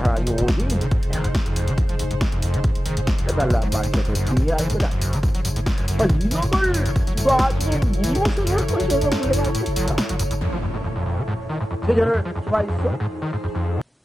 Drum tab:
HH |xxoxxxoxxxoxxxox|xxoxxxoxxxoxxxox|xxoxxxoxxxoxxxox|xxoxxxoxxxoxxxox|
TB |----------------|----------------|xxxxxxxxxxxxxxxx|xxxxxxxxxxxxxxxx|
SD |----o-------o---|----o-------o---|----o-------o---|----o-------o---|
BD |o---o---o---o---|o---o---o---o---|o---o---o---o---|o---o---o---o---|

HH |xxoxxxoxxxoxxxox|xxoxxxoxxxoxxxox|----------------|----------------|
TB |xxxxxxxxxxxxxxxx|xxxxxxxxxxxxxxxx|----------------|----------------|
SD |----o-------o---|----o-------o---|----------------|----------------|
BD |o---o---o---o---|----------------|----------------|----------------|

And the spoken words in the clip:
하나 요징 해야 할것 아닌가? 깨달라 맞춰서 징해야 할것 아닌가? 아, 이놈을 놔두고 무엇을 할 것이어서 물러갈 것인가? 퇴전할 수가 있어?